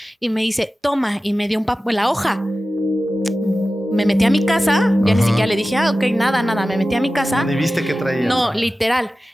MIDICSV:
0, 0, Header, 1, 3, 480
1, 0, Start_track
1, 0, Tempo, 437956
1, 1691, Time_signature, 4, 2, 24, 8
1, 9232, End_track
2, 0, Start_track
2, 0, Title_t, "Ambient pad"
2, 0, Program_c, 0, 92
2, 1698, Note_on_c, 0, 63, 66
2, 1698, Note_on_c, 0, 72, 79
2, 1699, Note_on_c, 0, 70, 68
2, 1702, Note_on_c, 0, 55, 73
2, 5496, Note_off_c, 0, 63, 0
2, 5497, Note_off_c, 0, 70, 0
2, 5498, Note_off_c, 0, 55, 0
2, 5525, Note_on_c, 0, 53, 75
2, 5526, Note_on_c, 0, 61, 67
2, 5528, Note_on_c, 0, 68, 68
2, 7430, Note_off_c, 0, 68, 0
2, 7452, Note_on_c, 0, 67, 69
2, 9232, Note_off_c, 0, 53, 0
2, 9232, Note_off_c, 0, 61, 0
2, 9232, Note_off_c, 0, 67, 0
2, 9232, Note_off_c, 0, 72, 0
2, 9232, End_track
3, 0, Start_track
3, 0, Title_t, "Drums"
3, 1847, Note_on_c, 9, 42, 28
3, 1957, Note_off_c, 9, 42, 0
3, 2082, Note_on_c, 9, 42, 52
3, 2192, Note_off_c, 9, 42, 0
3, 2564, Note_on_c, 9, 42, 52
3, 2673, Note_off_c, 9, 42, 0
3, 2804, Note_on_c, 9, 42, 28
3, 2914, Note_off_c, 9, 42, 0
3, 3044, Note_on_c, 9, 42, 52
3, 3153, Note_off_c, 9, 42, 0
3, 3374, Note_on_c, 9, 42, 40
3, 3483, Note_off_c, 9, 42, 0
3, 3526, Note_on_c, 9, 42, 51
3, 3635, Note_off_c, 9, 42, 0
3, 3763, Note_on_c, 9, 42, 29
3, 3873, Note_off_c, 9, 42, 0
3, 4004, Note_on_c, 9, 42, 53
3, 4114, Note_off_c, 9, 42, 0
3, 4486, Note_on_c, 9, 42, 53
3, 4596, Note_off_c, 9, 42, 0
3, 4727, Note_on_c, 9, 42, 29
3, 4837, Note_off_c, 9, 42, 0
3, 4967, Note_on_c, 9, 42, 52
3, 5077, Note_off_c, 9, 42, 0
3, 5296, Note_on_c, 9, 42, 41
3, 5406, Note_off_c, 9, 42, 0
3, 5448, Note_on_c, 9, 42, 52
3, 5558, Note_off_c, 9, 42, 0
3, 5690, Note_on_c, 9, 42, 29
3, 5799, Note_off_c, 9, 42, 0
3, 5930, Note_on_c, 9, 42, 53
3, 6040, Note_off_c, 9, 42, 0
3, 6412, Note_on_c, 9, 42, 51
3, 6522, Note_off_c, 9, 42, 0
3, 6650, Note_on_c, 9, 42, 28
3, 6760, Note_off_c, 9, 42, 0
3, 6888, Note_on_c, 9, 42, 51
3, 6998, Note_off_c, 9, 42, 0
3, 7216, Note_on_c, 9, 42, 41
3, 7326, Note_off_c, 9, 42, 0
3, 7369, Note_on_c, 9, 42, 51
3, 7478, Note_off_c, 9, 42, 0
3, 7609, Note_on_c, 9, 42, 28
3, 7718, Note_off_c, 9, 42, 0
3, 7849, Note_on_c, 9, 42, 51
3, 7958, Note_off_c, 9, 42, 0
3, 8326, Note_on_c, 9, 42, 52
3, 8435, Note_off_c, 9, 42, 0
3, 8568, Note_on_c, 9, 42, 28
3, 8678, Note_off_c, 9, 42, 0
3, 8805, Note_on_c, 9, 42, 49
3, 8914, Note_off_c, 9, 42, 0
3, 9131, Note_on_c, 9, 42, 40
3, 9232, Note_off_c, 9, 42, 0
3, 9232, End_track
0, 0, End_of_file